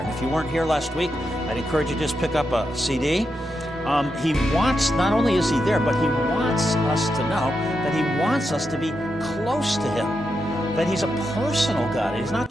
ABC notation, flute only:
X:1
M:4/4
L:1/16
Q:1/4=58
K:Bmix
V:1 name="Flute"
z12 e4 | [K:Alyd] c'4 b4 a4 f4 | e4 g6 z2 e2 g b |]